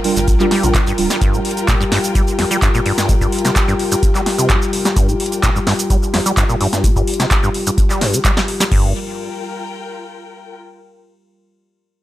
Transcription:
Already playing: G3 F4 A#4 G5
0.04 G3 D4 F4 A#4, open hi-hat
0.16 G1 G2, closed hi-hat, shaker
0.28 A#1, kick, closed hi-hat, shaker
0.40 G3 D4 F4 A#4, clap, shaker
0.51 G3, snare, open hi-hat
0.63 A#1 G2 G3 D4 F4 A#4, closed hi-hat, shaker
0.74 C3, kick, clap, closed hi-hat, shaker
0.87 G2, shaker
0.98 D1 G3 D4 F4 A#4, open hi-hat
1.10 G3, snare, shaker
1.21 G2 G4, kick, closed hi-hat, shaker
1.34 A2, shaker
1.45 open hi-hat
1.51 closed hi-hat
1.57 closed hi-hat, shaker
1.68 A#2, kick, clap, closed hi-hat, shaker
1.81 G2, shaker
1.92 G2, snare, open hi-hat
2.04 closed hi-hat, shaker
2.15 G3, kick, closed hi-hat, shaker
2.28 shaker
2.39 F2, snare, open hi-hat
2.51 G3, closed hi-hat, shaker
2.62 G2, kick, clap, closed hi-hat, shaker
2.74 A#2, shaker
2.86 G2, open hi-hat
2.98 G2, snare, closed hi-hat, shaker
3.09 A#2, kick, closed hi-hat, shaker
3.21 G2, kick, shaker
3.32 open hi-hat
3.39 closed hi-hat
3.45 C3, snare, closed hi-hat, shaker
3.56 kick, clap, closed hi-hat, shaker
3.68 G2, shaker
3.79 open hi-hat
3.92 G2, closed hi-hat, shaker
4.03 kick, closed hi-hat, shaker
4.15 G3, clap, shaker
4.26 snare, open hi-hat
4.38 C3, closed hi-hat, shaker
4.50 F2, kick, clap, closed hi-hat, shaker
4.62 shaker
4.73 open hi-hat
4.85 G3, snare, closed hi-hat, shaker
4.96 G2, kick, closed hi-hat, shaker
5.09 A2, shaker
5.20 open hi-hat
5.26 closed hi-hat
5.32 closed hi-hat, shaker
5.43 A#2, kick, clap, closed hi-hat, shaker
5.56 G2, shaker
5.67 G2, snare, open hi-hat
5.79 closed hi-hat, shaker
5.90 G3, kick, closed hi-hat, shaker
6.03 shaker
6.14 F2, snare, open hi-hat
6.26 G3, closed hi-hat, shaker
6.37 G2, kick, clap, closed hi-hat, shaker
6.49 A#2, shaker
6.61 G2, open hi-hat
6.73 G2, snare, closed hi-hat, shaker
6.84 A#2, kick, closed hi-hat, shaker
6.96 G2, kick, shaker
7.07 open hi-hat
7.14 closed hi-hat
7.20 C3, snare, closed hi-hat, shaker
7.31 kick, clap, closed hi-hat, shaker
7.43 G2, shaker
7.54 open hi-hat
7.67 G2, closed hi-hat, shaker
7.78 kick, closed hi-hat, shaker
7.90 G3, clap, shaker
8.01 G2, snare, open hi-hat
8.13 D3, closed hi-hat, shaker
8.25 G3, kick, clap, closed hi-hat, shaker
8.37 G3, snare, shaker
8.48 open hi-hat
8.60 G3, snare, closed hi-hat, shaker
8.71 G1 G2 G3 F4 A#4, kick, crash
8.79 A#4
8.86 G5

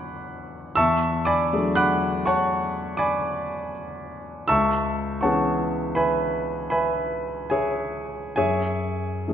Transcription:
Already playing: F#3 B3 D4 A4 F#5 G#5 B5 C#6 D6 E6 F#6 G#6
0.76 E2 E5 A5 C#6 E6
1.25 D5 G#5 B5 D6
1.53 F#3 A3 D4 G#4
1.75 F#5 B5 D6 F#6
2.26 C#5 F#5 A5 C#6
2.97 D5 G#5 B5 D6
4.48 C#2 E5 A5 C#6 E6
5.21 E3 B3 C#4 C#5 F#5 A5 C#6
5.25 G#4
5.95 B4 E5 G#5 B5
6.70 B4 E5 G#5 B5
7.50 G#4 C#5 E5 G#5
8.36 F#2 G#4 C#5 E5 G#5
9.28 E3 A3 C#4 G#4

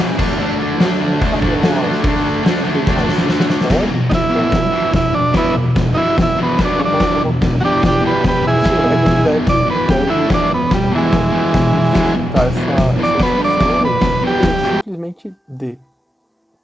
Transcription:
Already playing: E2
0.00 B2 E3
0.17 A3 D4, kick, crash
0.21 D3
0.39 D3 A3
0.43 D4
0.59 D4
0.64 A3
0.80 D3, snare, open hi-hat
0.84 A3 D4
1.00 A3 D4
1.05 D3
1.20 D3 A3, kick, open hi-hat
1.25 D4
1.41 A3 D4, kick
1.45 D3
1.61 D3 A3 D4, snare, open hi-hat
1.82 D4
1.86 A3
2.03 D3 A3, kick, open hi-hat
2.08 D4
2.24 D4
2.29 A3
2.43 D3 A3, snare, open hi-hat
2.48 D4
2.64 A3 D4
2.69 D3
2.86 D3 A3, kick, snare
2.90 D4
2.97 snare
3.05 A3 D4, snare
3.10 D3
3.18 snare
3.26 D3 A3, snare
3.31 D4
3.40 snare
3.47 D4, snare
3.51 A3
3.61 snare
3.68 E2 B2 E3, kick, snare, crash
3.89 E2 B2
4.09 E2 B2 D#4, kick, snare, crash
4.15 E4
4.30 E2 B2 E3
4.50 E2 B2, kick, snare, crash
4.71 E2 B2 E3
4.92 E2 B2 E4, kick, snare, crash
5.13 E2 B2 D4
5.33 E2 B2 E3, kick, snare, crash
5.37 B3 E4
5.54 E2 B2
5.76 E2 B2, kick, snare, crash
5.94 E2 B2 E3 D#4 E4
6.17 E2 B2, kick, snare, crash
6.22 E4
6.36 E2 B2 E3
6.43 B3
6.58 B2 F#3 B3, kick, snare, crash
6.65 D4
6.79 G2 D3 G3 C#4
6.85 D4
7.00 E2 B2 E3, kick, snare, crash
7.22 E2 B2
7.41 E2 B2, kick, snare, crash
7.61 E2 B2 E3 F#4
7.65 D4 G4
7.82 E2 B2 D4, kick, snare, crash
7.88 G4
8.01 E2 B2 E3
8.06 G4 B4
8.23 E2 B2, kick, snare, crash
8.28 G4 B4
8.43 E2 B2
8.47 E4 G#4
8.63 E2 B2 E3, kick, snare, crash
8.84 E2 B2
9.05 E2 B2, kick, snare, crash
9.25 E2 B2 E3
9.47 E2 B2 D5, kick, snare, crash
9.66 E2 B2 E3
9.70 B4
9.88 E2 B2 G4, kick, snare, crash
10.07 D3 A3 D4 E4
10.28 E2 B2 E3, kick, snare, crash
10.34 D4
10.50 E2 B2
10.54 B3
10.71 E2 B2 G3, kick, snare, crash
10.90 E2 B2 E3
10.96 E3 G#3
11.11 E2 B2, kick, snare, crash
11.31 E2 B2 E3
11.54 E2 B2, kick, snare, crash
11.73 E2 B2
11.93 E2 B2 E3, kick, snare, crash
12.15 E2 B2
12.36 E2 B2, kick, snare, crash
12.56 E2 B2 E3
12.76 E2 B2, kick, snare, crash
12.96 E2 B2 E3
13.03 D5
13.16 B2 F#3 B3, kick, crash
13.20 B4, snare
13.38 G2 D3 G3
13.44 D5
13.57 E2 B2 E3, kick, snare, crash
13.79 E2 B2
13.85 B4
14.00 E2 B2, kick, snare, crash
14.22 E2 B2 E3
14.27 G4
14.42 E2 B2, kick, snare, crash
14.63 E2 B2 E3

